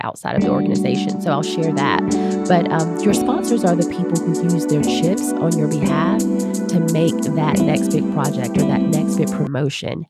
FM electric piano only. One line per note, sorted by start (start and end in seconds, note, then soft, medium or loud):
0.37 2.06 G3 medium
0.37 2.07 A3 medium
0.42 2.08 D4 medium
0.42 2.09 F#4 medium
2.08 3.08 G3 medium
2.08 3.08 A3 medium
2.12 3.10 D4 medium
2.12 3.12 F#4 medium
3.10 4.78 A3 medium
3.10 4.80 B3 medium
3.14 4.81 D4 medium
3.14 4.82 F#4 medium
4.80 5.81 A3 medium
4.80 5.82 B3 medium
4.85 5.83 D4 medium
4.85 5.84 F#4 medium
5.82 7.51 G3 medium
5.82 7.52 B3 medium
5.87 7.53 C4 medium
5.87 7.55 E4 medium
7.53 8.53 G3 medium
7.53 8.55 B3 medium
7.57 8.56 C4 medium
7.57 8.57 E4 medium
8.55 9.47 G3 medium
8.55 9.47 B3 medium
8.60 9.47 C4 medium
8.60 9.47 E4 medium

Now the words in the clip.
outside of the organization. So I'll share that. But um, your sponsors are the people who use their chips on your behalf to make that next big project or that next big promotion